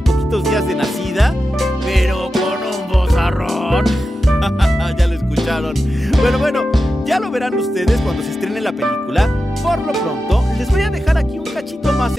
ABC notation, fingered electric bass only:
X:1
M:4/4
L:1/16
Q:"Swing 16ths" 1/4=79
K:G
V:1 name="Fingered electric bass" clef=bass
D,,4 z2 C,,4- C,, z4 z | G,,,2 z C,,2 z D,, G,, D,,2 z B,,, A,,,2 ^C,,2 | D,,2 z D,,2 z4 D,,2 z4 z | G,,,4 z2 B,,,2 D,,2 B,,, z3 C,,2 |]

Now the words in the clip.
poquitos días de nacida, pero con un bozarrón. ya lo escucharon. Pero bueno, ya lo verán ustedes cuando se estrene la película. Por lo pronto, les voy a dejar aquí un cachito más